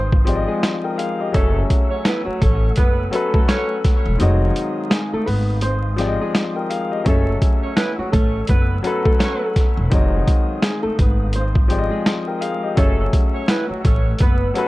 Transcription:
Already playing: G#1 D#3 G#3 C4 D#4 G#4 C5 D#5 F5 D#6
0.12 kick
0.25 F3 C4 G4 G#4, closed hi-hat
0.29 D5
0.36 D#5
0.47 G#3 G#4
0.63 snare, closed hi-hat
0.84 A#4 G5
0.98 G#4 F5, closed hi-hat
1.20 G4 D#5
1.32 F#1 F#3 A3 C#4 G#4 A4 C#5 F#5 E6, kick, closed hi-hat
1.36 E5
1.70 kick, closed hi-hat
1.90 C#4 C#5
2.05 E3 B3 E4 B4, snare, closed hi-hat
2.25 F#3 F#4, muted upright bass stroke
2.40 A1 A3 C#4 A4 C#5, kick, closed hi-hat
2.76 F#1 B3 B4, kick, closed hi-hat
3.11 F#3 A3 C#4 F#4 A4, closed hi-hat
3.15 B4
3.34 A3 A4, kick
3.48 C#4 C#5, snare, closed hi-hat
3.84 kick, snare, closed hi-hat
4.06 E1
4.18 F1 D#3 G#3 C4 D#4 F#4 G#4 F5 D#6, closed hi-hat
4.22 F#3 D#5
4.56 closed hi-hat
4.90 G#3 G#4, snare, closed hi-hat
5.13 A3 A4, muted upright bass stroke
5.26 G#1 B3 B4, open hi-hat
5.61 C4 C5, closed hi-hat
5.96 F3 C4 G4 G#4, snare, closed hi-hat
6.00 D5
6.07 D#5
6.21 G#3 G#4
6.35 snare, closed hi-hat
6.56 A#4 G5
6.70 G#4 F5, closed hi-hat
6.92 G4 D#5
7.04 F#1 F#3 A3 C#4 G#4 A4 C#5 F#5, kick, closed hi-hat
7.08 A3 A4 E5
7.42 kick, closed hi-hat
7.62 C#4 C#5
7.76 E3 B3 E4 B4, snare, closed hi-hat
7.99 F#3 F#4, muted upright bass stroke
8.12 A1 A3 C#4 A4 C#5, kick, closed hi-hat
8.47 F#1 B3 B4, kick, closed hi-hat
8.83 F#3 A3 C#4 F#4 A4, closed hi-hat
8.87 B4
9.05 A3 A4, kick
9.20 C#4 C#5, snare, closed hi-hat
9.56 kick, snare, closed hi-hat
9.77 E1
9.90 F1 D#3 F#3 G#3 C4 D#4 F#4 G#4 F5 D#6, kick, closed hi-hat
9.94 D#5
10.27 kick, closed hi-hat
10.62 G#3 G#4, snare, closed hi-hat
10.83 A3 A4, muted upright bass stroke
10.99 G#1 B3 B4, kick, closed hi-hat
11.33 C4 C5, closed hi-hat
11.55 kick
11.68 F3 C4 G4 G#4, closed hi-hat
11.72 D5
11.79 D#5
11.90 G#3 G#4
12.06 snare, closed hi-hat
12.27 A#4 G5
12.41 G#4 F5, closed hi-hat
12.63 G4 D#5
12.75 F#1 F#3 A3 C#4 G#4 A4 C#5 F#5 E6, kick, closed hi-hat
12.79 E5
13.13 kick, closed hi-hat
13.33 C#4 C#5
13.48 E3 B3 E4 B4, snare, closed hi-hat
13.68 F#3 F#4, muted upright bass stroke
13.83 A1 A3 C#4 A4 C#5, kick, closed hi-hat
14.19 F#1 B3 B4, kick, closed hi-hat
14.54 F#3 A3 C#4 F#4 A4, closed hi-hat
14.58 B4

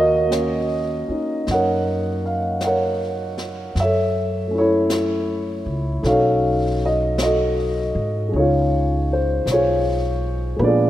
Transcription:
Already playing: D#2 C#5 D#5 F5
0.00 F#4 A#4
0.27 A#3 C#4
0.32 brush sweep, snare, hi-hat pedal
0.38 F#4
1.08 C#4 D#4, muted upright bass stroke
1.47 F#2, brush sweep, snare
1.51 A#4 C#5 F#5
2.26 F5
2.61 F#5, brush sweep, snare, hi-hat pedal
2.66 A#4 C#5
3.38 snare
3.75 F#2, brush sweep, snare
3.80 A4 C#5 E5
4.47 A3 C#4
4.54 E4 A4
4.58 E4 C#5
4.90 brush sweep, snare, hi-hat pedal
5.66 C#2
6.02 B1 C#4 A4 F5, brush sweep, snare
6.06 D#4 F#4 A4 C#5
6.85 D#5
7.18 brush sweep, snare, hi-hat pedal
7.22 F#4 A4 D#5
7.95 G#2
8.29 G#3 C#4
8.33 C#2 D#4 C#5, brush sweep
8.38 F4 G#4
9.13 C5
9.46 B1, brush sweep, snare, hi-hat pedal
9.51 F4 G#4 C#5
10.56 A#1 G#3 B3 B4
10.61 D4 D5, brush sweep
10.66 F4 G#4

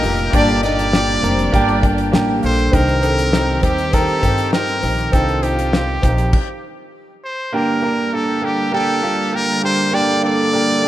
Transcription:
Already playing: G3 A#3 D4 D#4 F4 G4 A4 A#4 D#5
0.03 F1 G2 A#2 A#3 D4 G4, open hi-hat
0.19 closed hi-hat
0.32 G1 A#3 D4 G4 D5, kick, closed hi-hat
0.48 closed hi-hat
0.62 A#3 D4 D#4 G4 D5 D#5, closed hi-hat
0.78 snare, closed hi-hat
0.92 A#3 D4 G4 D5, snare
1.22 F1 A#3 C4 D4 A#4 C5, closed hi-hat
1.39 closed hi-hat
1.52 G1 A#3 D4 G4 D5, kick, closed hi-hat
1.69 closed hi-hat
1.82 A#3 D4 G4, kick, closed hi-hat
1.98 closed hi-hat
2.12 A1 A#3 D4 G4, snare
2.42 A#1 A#3 D4 A4 C5, open hi-hat
2.59 closed hi-hat
2.72 C2 G2 D#3 C4 D#4 G4 A#4, kick, closed hi-hat
2.88 closed hi-hat
3.02 C4 D#4 A4, closed hi-hat
3.18 snare, closed hi-hat
3.32 C4 D#4 G4, snare
3.62 D#2 C4 D#4 G4, kick, closed hi-hat
3.78 closed hi-hat
3.92 C4 D#4 A4 A#4, kick, closed hi-hat
4.08 closed hi-hat
4.21 G2 C4 D#4 G4, kick, closed hi-hat
4.38 closed hi-hat
4.53 C4 D#4 G4 A#4, snare
4.68 closed hi-hat
4.82 A#1 C4 D#4 G4, open hi-hat
4.99 closed hi-hat
5.12 C2 G2 C4 D#4 F4 G4 A4, kick, closed hi-hat
5.29 closed hi-hat
5.42 C4 D#4 G4, closed hi-hat
5.58 snare, closed hi-hat
5.73 C4 D#4 G4, snare
6.02 A#1 C4 D#4 G4, kick, closed hi-hat
6.18 closed hi-hat
6.33 kick, crash
7.24 C5
7.52 G2 D3 G3 A#3 D4 G4 A#4
7.82 A#3 D4 A#4
8.13 A#3 D4 A4
8.42 A#3 D4 G4
8.72 A#3 D4 G4 A4
9.02 A#3 D4 F4
9.32 A#3 D4 G4 A#4
9.62 A#3 D4 G4 C5
9.92 G2 D3 A#3 D4 G4 A4 D5
10.23 A#3 D4 A4 D5
10.53 A#3 D4 G4
10.83 A#3 D4 G4

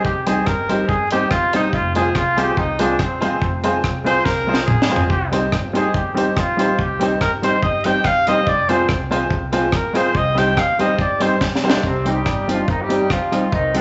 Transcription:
0.05 C2 G4, kick
0.26 G3 C4 D#4 G4 G#4 C5, closed hi-hat
0.46 G1 G4 A#4 C5, kick, cross-stick
0.69 G3 C4 D#4 G4 C5, closed hi-hat
0.88 G1 G4 G#4 C5, muted hollow-body jazz guitar stroke, kick
1.10 G3 C4 D#4 G4 C5, closed hi-hat
1.30 E1 F4 G4 C5, muted hollow-body jazz guitar stroke, kick, cross-stick
1.53 G3 C4 D#4 G4 C5, closed hi-hat
1.73 F1 F4, kick
1.95 G#3 C4 F4 G#4 C5, closed hi-hat
2.15 C2 F4 G#4 C5, kick, cross-stick
2.36 G#3 C4 F4 G4 G#4 C5, closed hi-hat
2.56 C2 D#4 G#4 C5, kick
2.79 G#3 C4 D4 F4 G#4 C5, closed hi-hat
2.99 E1 C4 G#4 C5, kick, cross-stick
3.20 G#3 C4 F4 G#4 C5, closed hi-hat
3.42 F1, kick
3.64 G#3 C4 F4 G#4 C5, closed hi-hat
3.84 C2 G#4 C5, kick, cross-stick
4.04 G#3 C4 F4 G#4 C5, closed hi-hat
4.25 C2 G#4 A#4 C5, muted hollow-body jazz guitar stroke, kick, snare
4.47 G#3 C4 F4 G#4 C5
4.54 snare
4.62 G#4 A#4
4.66 G#1 G#4 C5, muted hollow-body jazz guitar stroke, kick, mid tom
4.82 snare
4.89 G1 G#3 C4 F4 G#4 C5
4.96 floor tom
5.10 C2 G4, kick
5.32 G3 C4 D#4 G4 C5, closed hi-hat
5.52 G1 G4 C5, kick, cross-stick
5.73 G3 C4 D#4 G4 G#4 C5, closed hi-hat
5.94 G1 G4 C5, kick
6.14 G3 C4 D#4 G4 C5, closed hi-hat
6.36 A#1 F4 G4 C5, kick, cross-stick
6.57 G3 C4 D#4 G4 C5, closed hi-hat
6.79 C2 G4, kick
7.00 G3 C4 D#4 G4 C5, closed hi-hat
7.21 G1 G4 A#4 C5, kick, cross-stick
7.42 G3 C4 D#4 G4 C5, closed hi-hat
7.63 G1 G4 C5 D#5, muted hollow-body jazz guitar stroke, kick
7.84 G3 C4 D#4 G4 C5 G5, closed hi-hat
8.04 E1 G4 C5 F5, muted hollow-body jazz guitar stroke, kick, cross-stick
8.27 G3 C4 D#4 G4 C5 D#5, cross-stick, closed hi-hat
8.47 F1 D5, kick
8.69 G#3 C4 F4 G#4 C5, closed hi-hat
8.89 C2 G#4 C5, kick, cross-stick
9.11 G#3 C4 F4 G#4 C5, closed hi-hat
9.30 C2 G#4 C5, kick
9.52 G#3 C4 F4 G#4 C5, closed hi-hat
9.72 G#1 G#4 A#4 C5, kick, cross-stick
9.93 G#3 C4 F4 G#4 C5, closed hi-hat
10.15 C2 D#5, kick
10.35 G3 C4 D#4 G4 C5 G5, closed hi-hat
10.57 D#2 G4 C5 F5, kick, cross-stick
10.79 G3 C4 D#4 G4 C5 D#5, closed hi-hat
10.97 G1 G4 C5 D5, muted hollow-body jazz guitar stroke, kick
11.20 G3 C4 D#4 G4 C5, closed hi-hat
11.41 B1 G4 C5, muted hollow-body jazz guitar stroke, kick, snare
11.56 snare
11.63 D3 G3 A#3 C4 D4 D#4 G4 C5
11.70 snare
11.83 C2 C3 G3 C4, kick
12.05 G3 C4 D#4 G4, closed hi-hat
12.26 G1, kick, cross-stick
12.48 F3 G3 C4 D#4 F4 G4, closed hi-hat
12.52 D4
12.68 G1 D#3 C4 D#4, kick
12.81 G3 D#4 G4
12.89 G3 C4 D#4 G4, closed hi-hat
13.10 B1 F3 C4 F4, kick, cross-stick
13.32 G3 C4 D#4 G4, cross-stick, closed hi-hat
13.52 C2 D#3 C4 D#4, kick
13.74 D3 G3 A#3 C4 D4 D#4 G4, closed hi-hat

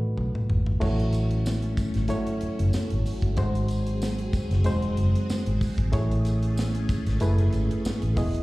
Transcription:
Already playing: A2 A3 D#4 F#4 A4 B4
0.18 B1, mid tom
0.35 mid tom
0.50 G#1, floor tom
0.66 floor tom
0.80 A1 F#3 A3 C#4 E4 F#4 C#5, kick, crash, tambourine
0.99 closed hi-hat
1.13 closed hi-hat, tambourine
1.31 closed hi-hat
1.46 snare, tambourine
1.62 closed hi-hat
1.77 muted fingered electric bass stroke, kick, closed hi-hat, tambourine
1.94 G#1, snare, closed hi-hat
2.08 A3 E4 F#4 C#5, closed hi-hat, tambourine
2.27 closed hi-hat
2.41 muted fingered electric bass stroke, closed hi-hat
2.59 F#1, closed hi-hat
2.73 muted fingered electric bass stroke, snare, tambourine
2.90 G#1, closed hi-hat
3.06 open hi-hat, tambourine
3.22 G1, kick, closed hi-hat
3.37 G#1 G#3 C4 D#4 F#4 G#4 C5, kick, closed hi-hat, tambourine
3.55 closed hi-hat
3.68 closed hi-hat, tambourine
3.87 closed hi-hat
4.02 snare, tambourine
4.19 closed hi-hat
4.33 muted fingered electric bass stroke, kick, closed hi-hat, tambourine
4.51 F#1, snare, closed hi-hat
4.64 E1 G#3 D#4 F#4 C5, closed hi-hat, tambourine
4.82 closed hi-hat
4.97 F#1, closed hi-hat
5.15 closed hi-hat
5.30 muted fingered electric bass stroke, snare, tambourine
5.46 G#1, closed hi-hat
5.61 kick, open hi-hat, tambourine
5.78 G#1, kick, closed hi-hat
5.92 A1 A3 C#4 E4 G#4 C#5, kick, closed hi-hat, tambourine
6.11 closed hi-hat
6.25 closed hi-hat, tambourine
6.43 closed hi-hat
6.57 snare, tambourine
6.75 closed hi-hat
6.89 muted fingered electric bass stroke, kick, closed hi-hat, tambourine
7.06 G#1, snare, closed hi-hat
7.20 F#1 A3 E4 G#4 B4, closed hi-hat, tambourine
7.38 closed hi-hat
7.53 G#1, closed hi-hat, tambourine
7.71 closed hi-hat
7.85 muted fingered electric bass stroke, snare, tambourine
8.02 A1, closed hi-hat
8.16 E3 B3 E4 G#4 D#5, kick, open hi-hat, tambourine
8.35 closed hi-hat

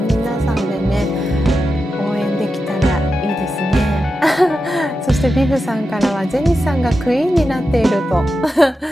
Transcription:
Already playing: C#3 D3 E3 F#3 A3 C#4 E4 F#4 A4 B4 C#5
0.09 muted fingered electric bass stroke, kick, closed hi-hat
0.40 D2
0.56 muted fingered electric bass stroke, cross-stick, closed hi-hat
0.85 B1
1.00 E3 F#3 C#4, closed hi-hat
1.31 C#2
1.46 D2 F#3 A3 C#4, kick, snare, crash
1.93 B4
2.22 C#5
2.68 D5
2.82 D2 F#3 A3 C#4 F#5, kick, snare
3.12 G#5
3.29 A5
3.58 A5
3.73 D2 F#3 A3 C#4 G#5, kick, snare, crash
4.04 F#5
4.50 D5
5.09 D2 D3 E3 F#3 C#4 E4 F#4, kick, crash
5.56 closed hi-hat
6.01 snare, closed hi-hat
6.45 E2, kick, closed hi-hat
6.91 kick, closed hi-hat
7.36 E3 F#3 C#4, muted fingered electric bass stroke, kick, closed hi-hat
7.67 C#2
7.84 B4, muted fingered electric bass stroke, snare, closed hi-hat
8.13 C#2 A4
8.27 closed hi-hat

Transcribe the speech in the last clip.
皆さんでね、応援できたらいいですね。そしてビブさんからはジェニスさんがクイーンになっていると。